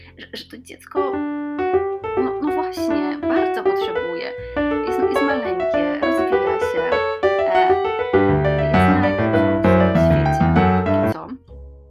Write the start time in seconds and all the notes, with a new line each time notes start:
0.97 G4
1.13 D4
1.59 F#4
1.74 G4
2.04 A4
2.17 G4
2.47 F#4
2.77 E4
2.90 D4
3.23 E4
3.36 F#4
3.65 G4
3.81 A4
3.95 B4
4.56 D4 D5
4.71 A4
4.87 F#4
5.02 G4
5.16 A4 C#5
5.29 D5
5.45 F#4
5.60 E5
5.74 D4 D5
6.03 E4 C#5
6.18 F#4
6.32 G4 B4
6.47 A4
6.61 B4
6.77 B4
6.92 A4 C#5
7.23 G4 D5
7.39 E5
7.55 F#4 F#5
7.70 G4
7.84 A4
7.99 B4
8.13 G2 G4 B4
8.29 D2
8.45 D5
8.58 E5
8.74 F#2 F#5
8.88 G2
9.03 D5
9.18 A2
9.33 G2 E4 B4
9.64 F#2 C5
9.80 D5
9.95 E2 E5
10.10 D2
10.25 G5
10.41 E2
10.56 F#2 A4 F#5
10.86 G2 E5
11.03 A2